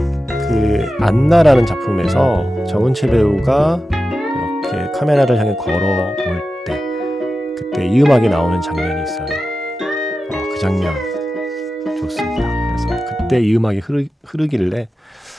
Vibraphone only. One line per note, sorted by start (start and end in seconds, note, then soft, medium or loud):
0.28 0.76 G#4 medium
0.80 1.48 F4 medium
1.54 2.01 F4 medium
2.05 3.56 A4 medium
3.92 4.10 B3 medium
4.11 4.59 C#4 medium
4.63 5.11 A#4 medium
5.16 5.63 A#4 medium
5.68 6.15 F#4 medium
6.18 6.66 F#4 medium
6.71 8.00 D#4 medium
8.05 8.23 B3 medium
8.24 8.72 D#4 medium
8.75 9.23 A#4 medium
9.27 9.76 A#4 medium
9.80 10.27 G4 medium
10.31 10.79 G#4 medium
10.82 12.13 D#4 medium
12.17 12.36 B3 medium
12.36 12.85 D4 medium
12.88 13.37 A#4 medium